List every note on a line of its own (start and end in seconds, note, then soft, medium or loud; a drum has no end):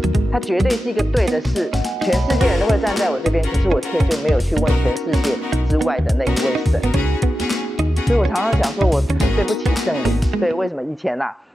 0.00 0.10 F#3 medium
0.00 2.09 B3 medium
0.00 2.09 D#4 medium
0.00 2.10 F#4 medium
0.00 1.82 A#4 medium
0.00 closed hi-hat medium
0.04 0.12 D#2 loud
0.15 0.36 G#1 medium
0.15 0.24 G#3 medium
0.15 kick loud
0.15 closed hi-hat medium
0.43 muted clean electric guitar stroke soft
0.43 closed hi-hat medium
0.60 0.65 G#1 soft
0.60 0.67 F#3 medium
0.60 kick medium
0.60 closed hi-hat medium
0.71 snare loud
0.71 clap medium
0.71 closed hi-hat medium
0.99 1.21 G#1 medium
0.99 1.09 D#4 medium
0.99 closed hi-hat medium
1.17 kick medium
1.17 snare medium
1.17 closed hi-hat medium
1.28 1.38 B3 medium
1.28 snare medium
1.28 closed hi-hat medium
1.45 1.53 B1 loud
1.45 muted clean electric guitar stroke soft
1.45 snare medium
1.56 1.73 D#5 medium
1.56 snare medium
1.56 closed hi-hat medium
1.73 1.82 G#1 medium
1.73 1.79 C#4 medium
1.73 1.84 F#5 medium
1.73 snare medium
1.73 closed hi-hat soft
1.84 2.02 F#5 medium
1.84 2.11 G#5 medium
1.84 snare medium
1.84 closed hi-hat medium
2.01 2.08 D#4 medium
2.01 2.13 D#5 medium
2.01 snare medium
2.13 2.26 B1 medium
2.13 2.30 C#5 medium
2.13 2.40 B5 medium
2.13 muted clean electric guitar stroke soft
2.13 snare loud
2.13 closed hi-hat medium
2.30 2.39 C#2 medium
2.30 2.36 B3 medium
2.30 2.58 B4 medium
2.30 snare medium
2.30 closed hi-hat medium
2.40 2.62 F#1 loud
2.40 4.63 C#4 medium
2.40 2.61 C#4 loud
2.40 2.61 F4 medium
2.40 4.63 F4 medium
2.40 2.51 F#4 medium
2.40 2.61 F#4 medium
2.40 4.64 G#4 medium
2.40 2.61 A#4 loud
2.40 4.64 A#4 medium
2.40 kick loud
2.40 closed hi-hat medium
2.40 crash medium
2.58 muted clean electric guitar stroke soft
2.69 2.79 C#4 medium
2.69 kick loud
2.69 closed hi-hat medium
2.86 2.91 G#1 soft
2.86 3.02 C#4 medium
2.86 3.02 F4 medium
2.86 3.02 F#4 medium
2.86 3.02 A#4 medium
2.86 snare medium
2.86 closed hi-hat medium
2.97 snare loud
2.97 clap medium
2.97 closed hi-hat medium
3.26 3.47 G#1 medium
3.26 3.36 D#4 medium
3.26 closed hi-hat medium
3.43 3.59 C#4 medium
3.43 3.59 F4 medium
3.43 3.59 F#4 medium
3.43 3.59 A#4 medium
3.43 closed hi-hat medium
3.54 3.75 F#1 loud
3.54 kick medium
3.54 closed hi-hat medium
3.71 3.78 C#4 medium
3.83 4.03 C#4 medium
3.83 4.03 F4 medium
3.83 4.03 F#4 medium
3.83 4.03 A#4 medium
3.83 muted clean electric guitar stroke soft
3.83 closed hi-hat medium
4.00 4.08 F#1 medium
4.00 4.06 C#4 medium
4.00 kick loud
4.00 closed hi-hat soft
4.12 snare loud
4.12 clap medium
4.12 closed hi-hat medium
4.29 4.37 F#1 medium
4.29 4.35 D#4 medium
4.29 kick medium
4.39 4.52 F1 medium
4.39 muted clean electric guitar stroke soft
4.39 open hi-hat medium
4.56 4.65 F#1 medium
4.56 4.63 A#3 medium
4.56 closed hi-hat medium
4.67 4.89 B1 loud
4.67 4.77 B3 loud
4.67 4.88 B3 medium
4.67 6.34 C#4 medium
4.67 6.34 D#4 medium
4.67 4.88 D#4 medium
4.67 4.88 F#4 medium
4.67 6.35 F#4 medium
4.67 4.88 A#4 loud
4.67 6.35 A#4 medium
4.67 kick loud
4.67 closed hi-hat medium
4.96 muted clean electric guitar stroke soft
4.96 closed hi-hat medium
5.13 5.18 B1 soft
5.13 5.29 B3 medium
5.13 5.19 C#4 medium
5.13 5.29 D#4 medium
5.13 5.29 F#4 medium
5.13 5.29 A#4 medium
5.13 kick loud
5.13 snare medium
5.13 closed hi-hat medium
5.25 snare loud
5.25 clap medium
5.25 closed hi-hat medium
5.41 5.57 B3 medium
5.41 5.57 D#4 medium
5.41 5.57 F#4 medium
5.41 5.57 A#4 medium
5.52 5.74 B1 medium
5.52 5.62 D#4 medium
5.52 closed hi-hat medium
5.70 kick medium
5.70 closed hi-hat medium
5.81 5.91 B3 medium
5.81 closed hi-hat medium
5.99 6.07 D#2 medium
5.99 muted clean electric guitar stroke soft
6.09 kick medium
6.09 closed hi-hat medium
6.26 6.35 B1 medium
6.26 6.36 B3 medium
6.26 6.33 C#4 medium
6.26 6.36 D#4 medium
6.26 6.36 F#4 medium
6.26 6.37 A#4 medium
6.26 closed hi-hat medium
6.37 6.57 B3 medium
6.37 6.94 C#4 medium
6.37 6.58 D#4 medium
6.37 6.93 D#4 soft
6.37 6.58 F#4 medium
6.37 6.94 F#4 soft
6.37 6.58 A#4 medium
6.37 6.95 A#4 medium
6.37 snare loud
6.37 clap medium
6.37 closed hi-hat medium
6.55 6.61 D#4 medium
6.66 6.79 D#2 medium
6.66 muted clean electric guitar stroke soft
6.66 kick medium
6.66 open hi-hat medium
6.83 6.91 G#1 medium
6.83 6.92 B3 medium
6.83 6.90 B3 medium
6.83 6.99 D#4 medium
6.83 6.93 F#4 medium
6.83 6.99 A#4 medium
6.83 closed hi-hat medium
6.93 7.15 C#2 loud
6.93 9.16 B3 medium
6.93 7.14 B3 loud
6.93 7.14 C#4 medium
6.93 7.04 C#4 loud
6.93 9.17 D#4 medium
6.93 7.14 F#4 medium
6.93 9.17 F#4 medium
6.93 7.14 G#4 loud
6.93 9.17 G#4 medium
6.93 kick loud
6.93 closed hi-hat medium
7.12 muted clean electric guitar stroke soft
7.22 7.32 B3 medium
7.22 kick loud
7.22 closed hi-hat medium
7.39 7.44 D#2 soft
7.39 7.55 B3 medium
7.39 7.55 C#4 medium
7.39 7.55 F#4 medium
7.39 7.55 G#4 medium
7.39 snare medium
7.39 closed hi-hat medium
7.50 snare loud
7.50 clap medium
7.50 closed hi-hat medium
7.79 8.00 D#2 loud
7.79 7.89 D#4 medium
7.79 closed hi-hat medium
7.96 8.12 B3 medium
7.96 8.12 C#4 medium
7.96 8.12 F#4 medium
7.96 8.12 G#4 medium
7.96 closed hi-hat medium
8.07 8.28 C#2 loud
8.07 kick loud
8.07 closed hi-hat medium
8.25 8.31 C#4 medium
8.35 8.56 B3 medium
8.35 8.56 C#4 medium
8.35 8.56 F#4 medium
8.35 8.56 G#4 medium
8.35 muted clean electric guitar stroke soft
8.35 closed hi-hat medium
8.53 8.61 C#2 loud
8.53 8.59 C#4 medium
8.53 kick loud
8.53 closed hi-hat soft
8.64 snare loud
8.64 clap medium
8.64 closed hi-hat medium
8.81 8.89 A#1 medium
8.81 8.88 D#4 medium
8.81 kick medium
8.92 9.05 C#2 loud
8.92 muted clean electric guitar stroke soft
8.92 open hi-hat medium
9.09 9.18 D#2 loud
9.09 9.16 C#4 medium
9.09 closed hi-hat medium
9.20 9.41 G#1 loud
9.20 9.30 G#3 medium
9.20 9.40 B3 loud
9.20 10.68 B3 medium
9.20 9.40 D#4 medium
9.20 10.68 D#4 medium
9.20 9.40 F#4 medium
9.20 10.68 F#4 medium
9.20 9.41 G#4 loud
9.20 10.68 A#4 medium
9.20 kick loud
9.20 closed hi-hat medium
9.20 tambourine medium
9.48 muted clean electric guitar stroke soft
9.48 closed hi-hat medium
9.48 tambourine medium
9.66 9.70 G#1 medium
9.66 9.81 B3 medium
9.66 9.72 B3 medium
9.66 9.81 D#4 medium
9.66 9.81 F#4 medium
9.66 9.82 G#4 medium
9.66 kick loud
9.66 closed hi-hat medium
9.77 snare loud
9.77 clap medium
9.77 closed hi-hat medium
9.77 tambourine loud
9.94 10.10 B3 medium
9.94 10.10 D#4 medium
9.94 10.10 F#4 medium
9.94 10.10 G#4 medium
10.05 10.26 G#1 medium
10.05 10.15 A#3 medium
10.05 open hi-hat medium
10.22 kick medium
10.22 snare medium
10.22 closed hi-hat medium
10.33 10.43 G#3 medium
10.51 muted clean electric guitar stroke soft